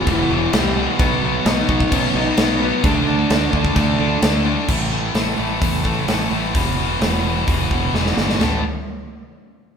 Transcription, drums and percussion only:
0, 0, Header, 1, 2, 480
1, 0, Start_track
1, 0, Tempo, 463320
1, 1028, Time_signature, 4, 2, 24, 8
1, 10119, End_track
2, 0, Start_track
2, 0, Title_t, "Drums"
2, 71, Note_on_c, 9, 49, 76
2, 72, Note_on_c, 9, 36, 108
2, 175, Note_off_c, 9, 36, 0
2, 175, Note_off_c, 9, 49, 0
2, 551, Note_on_c, 9, 49, 74
2, 556, Note_on_c, 9, 38, 127
2, 654, Note_off_c, 9, 49, 0
2, 659, Note_off_c, 9, 38, 0
2, 1031, Note_on_c, 9, 36, 118
2, 1032, Note_on_c, 9, 49, 67
2, 1134, Note_off_c, 9, 36, 0
2, 1136, Note_off_c, 9, 49, 0
2, 1510, Note_on_c, 9, 49, 69
2, 1515, Note_on_c, 9, 38, 115
2, 1613, Note_off_c, 9, 49, 0
2, 1619, Note_off_c, 9, 38, 0
2, 1749, Note_on_c, 9, 36, 87
2, 1852, Note_off_c, 9, 36, 0
2, 1869, Note_on_c, 9, 36, 93
2, 1973, Note_off_c, 9, 36, 0
2, 1988, Note_on_c, 9, 36, 102
2, 1989, Note_on_c, 9, 49, 78
2, 2092, Note_off_c, 9, 36, 0
2, 2093, Note_off_c, 9, 49, 0
2, 2459, Note_on_c, 9, 49, 75
2, 2464, Note_on_c, 9, 38, 123
2, 2562, Note_off_c, 9, 49, 0
2, 2568, Note_off_c, 9, 38, 0
2, 2941, Note_on_c, 9, 49, 66
2, 2942, Note_on_c, 9, 36, 112
2, 3044, Note_off_c, 9, 49, 0
2, 3045, Note_off_c, 9, 36, 0
2, 3421, Note_on_c, 9, 49, 60
2, 3426, Note_on_c, 9, 38, 115
2, 3525, Note_off_c, 9, 49, 0
2, 3530, Note_off_c, 9, 38, 0
2, 3659, Note_on_c, 9, 36, 77
2, 3762, Note_off_c, 9, 36, 0
2, 3777, Note_on_c, 9, 36, 91
2, 3881, Note_off_c, 9, 36, 0
2, 3895, Note_on_c, 9, 49, 72
2, 3896, Note_on_c, 9, 36, 105
2, 3999, Note_off_c, 9, 49, 0
2, 4000, Note_off_c, 9, 36, 0
2, 4375, Note_on_c, 9, 49, 77
2, 4380, Note_on_c, 9, 38, 127
2, 4479, Note_off_c, 9, 49, 0
2, 4484, Note_off_c, 9, 38, 0
2, 4853, Note_on_c, 9, 57, 99
2, 4855, Note_on_c, 9, 36, 107
2, 4957, Note_off_c, 9, 57, 0
2, 4958, Note_off_c, 9, 36, 0
2, 5333, Note_on_c, 9, 46, 51
2, 5338, Note_on_c, 9, 38, 102
2, 5436, Note_off_c, 9, 46, 0
2, 5442, Note_off_c, 9, 38, 0
2, 5819, Note_on_c, 9, 36, 106
2, 5821, Note_on_c, 9, 46, 57
2, 5923, Note_off_c, 9, 36, 0
2, 5925, Note_off_c, 9, 46, 0
2, 6061, Note_on_c, 9, 36, 79
2, 6165, Note_off_c, 9, 36, 0
2, 6300, Note_on_c, 9, 46, 51
2, 6305, Note_on_c, 9, 38, 108
2, 6404, Note_off_c, 9, 46, 0
2, 6409, Note_off_c, 9, 38, 0
2, 6782, Note_on_c, 9, 46, 57
2, 6785, Note_on_c, 9, 36, 107
2, 6886, Note_off_c, 9, 46, 0
2, 6888, Note_off_c, 9, 36, 0
2, 7267, Note_on_c, 9, 46, 54
2, 7273, Note_on_c, 9, 38, 103
2, 7371, Note_off_c, 9, 46, 0
2, 7376, Note_off_c, 9, 38, 0
2, 7746, Note_on_c, 9, 46, 61
2, 7747, Note_on_c, 9, 36, 110
2, 7850, Note_off_c, 9, 46, 0
2, 7851, Note_off_c, 9, 36, 0
2, 7988, Note_on_c, 9, 36, 81
2, 8091, Note_off_c, 9, 36, 0
2, 8232, Note_on_c, 9, 38, 65
2, 8335, Note_off_c, 9, 38, 0
2, 8352, Note_on_c, 9, 38, 71
2, 8456, Note_off_c, 9, 38, 0
2, 8470, Note_on_c, 9, 38, 98
2, 8573, Note_off_c, 9, 38, 0
2, 8594, Note_on_c, 9, 38, 86
2, 8698, Note_off_c, 9, 38, 0
2, 8713, Note_on_c, 9, 43, 92
2, 8713, Note_on_c, 9, 49, 76
2, 8718, Note_on_c, 9, 38, 96
2, 8817, Note_off_c, 9, 43, 0
2, 8817, Note_off_c, 9, 49, 0
2, 8822, Note_off_c, 9, 38, 0
2, 10119, End_track
0, 0, End_of_file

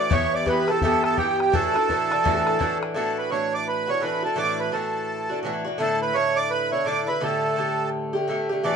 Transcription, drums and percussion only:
0, 0, Header, 1, 2, 480
1, 0, Start_track
1, 0, Key_signature, 2, "major"
1, 0, Tempo, 355030
1, 154, Time_signature, 4, 2, 24, 8
1, 11835, End_track
2, 0, Start_track
2, 0, Title_t, "Bodhran"
2, 146, Note_on_c, 9, 64, 98
2, 281, Note_off_c, 9, 64, 0
2, 627, Note_on_c, 9, 64, 85
2, 762, Note_off_c, 9, 64, 0
2, 918, Note_on_c, 9, 64, 62
2, 1053, Note_off_c, 9, 64, 0
2, 1104, Note_on_c, 9, 64, 87
2, 1239, Note_off_c, 9, 64, 0
2, 1404, Note_on_c, 9, 64, 63
2, 1539, Note_off_c, 9, 64, 0
2, 1590, Note_on_c, 9, 64, 81
2, 1725, Note_off_c, 9, 64, 0
2, 1896, Note_on_c, 9, 64, 57
2, 2031, Note_off_c, 9, 64, 0
2, 2075, Note_on_c, 9, 64, 79
2, 2210, Note_off_c, 9, 64, 0
2, 2376, Note_on_c, 9, 64, 55
2, 2511, Note_off_c, 9, 64, 0
2, 2564, Note_on_c, 9, 64, 77
2, 2699, Note_off_c, 9, 64, 0
2, 2862, Note_on_c, 9, 64, 56
2, 2997, Note_off_c, 9, 64, 0
2, 3051, Note_on_c, 9, 64, 70
2, 3186, Note_off_c, 9, 64, 0
2, 3337, Note_on_c, 9, 64, 61
2, 3472, Note_off_c, 9, 64, 0
2, 3523, Note_on_c, 9, 64, 81
2, 3658, Note_off_c, 9, 64, 0
2, 3821, Note_on_c, 9, 64, 60
2, 3957, Note_off_c, 9, 64, 0
2, 11835, End_track
0, 0, End_of_file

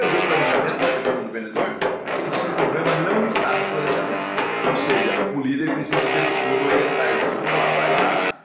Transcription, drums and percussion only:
0, 0, Header, 1, 2, 480
1, 0, Start_track
1, 0, Key_signature, -3, "minor"
1, 0, Tempo, 1027749
1, 850, Time_signature, 4, 2, 24, 8
1, 3879, End_track
2, 0, Start_track
2, 0, Title_t, "Drums"
2, 251, Note_on_c, 9, 43, 85
2, 251, Note_on_c, 9, 47, 85
2, 297, Note_off_c, 9, 43, 0
2, 297, Note_off_c, 9, 47, 0
2, 378, Note_on_c, 9, 38, 85
2, 425, Note_off_c, 9, 38, 0
2, 490, Note_on_c, 9, 43, 85
2, 537, Note_off_c, 9, 43, 0
2, 728, Note_on_c, 9, 47, 86
2, 775, Note_off_c, 9, 47, 0
2, 847, Note_on_c, 9, 43, 85
2, 849, Note_on_c, 9, 36, 102
2, 894, Note_off_c, 9, 43, 0
2, 895, Note_off_c, 9, 36, 0
2, 1087, Note_on_c, 9, 47, 76
2, 1134, Note_off_c, 9, 47, 0
2, 1206, Note_on_c, 9, 43, 94
2, 1253, Note_off_c, 9, 43, 0
2, 1334, Note_on_c, 9, 38, 81
2, 1381, Note_off_c, 9, 38, 0
2, 1449, Note_on_c, 9, 43, 84
2, 1496, Note_off_c, 9, 43, 0
2, 1568, Note_on_c, 9, 36, 104
2, 1568, Note_on_c, 9, 47, 77
2, 1614, Note_off_c, 9, 36, 0
2, 1615, Note_off_c, 9, 47, 0
2, 1807, Note_on_c, 9, 43, 86
2, 1854, Note_off_c, 9, 43, 0
2, 2047, Note_on_c, 9, 36, 102
2, 2093, Note_off_c, 9, 36, 0
2, 2168, Note_on_c, 9, 43, 90
2, 2168, Note_on_c, 9, 47, 86
2, 2215, Note_off_c, 9, 43, 0
2, 2215, Note_off_c, 9, 47, 0
2, 2288, Note_on_c, 9, 36, 105
2, 2335, Note_off_c, 9, 36, 0
2, 2409, Note_on_c, 9, 43, 87
2, 2455, Note_off_c, 9, 43, 0
2, 2648, Note_on_c, 9, 47, 78
2, 2695, Note_off_c, 9, 47, 0
2, 2768, Note_on_c, 9, 36, 101
2, 2768, Note_on_c, 9, 43, 90
2, 2815, Note_off_c, 9, 36, 0
2, 2815, Note_off_c, 9, 43, 0
2, 3129, Note_on_c, 9, 43, 90
2, 3175, Note_off_c, 9, 43, 0
2, 3368, Note_on_c, 9, 43, 86
2, 3415, Note_off_c, 9, 43, 0
2, 3727, Note_on_c, 9, 43, 90
2, 3729, Note_on_c, 9, 36, 98
2, 3774, Note_off_c, 9, 43, 0
2, 3775, Note_off_c, 9, 36, 0
2, 3879, End_track
0, 0, End_of_file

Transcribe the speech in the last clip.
vai ver o planejamento da semana do vendedor, aquele tipo de problema não está no planejamento. Ou seja, o líder precisa o tempo todo orientar a equipe e falar: vai lá,